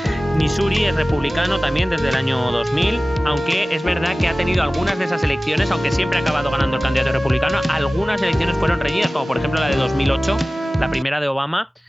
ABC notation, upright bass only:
X:1
M:4/4
L:1/16
Q:"Swing 16ths" 1/4=87
K:Bbm
V:1 name="Upright bass" clef=bass
F,,,6- F,,, A,,,4 G,,, A,,,2 B,,,2 | C,,2 D,, z3 E,,2 F,,,4 z2 =A,,, z | B,,,6- B,,, C,,4 B,,, C,,2 F,,,2 | =G,,,2 A,,, z3 B,,,2 C,,4 z2 G,,, z |]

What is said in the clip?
Missouri es republicano también desde el año 2000, aunque es verdad que ha tenido algunas de esas elecciones, aunque siempre ha acabado ganando el candidato republicano, algunas elecciones fueron reñidas, como por ejemplo la de 2008, la primera de Obama,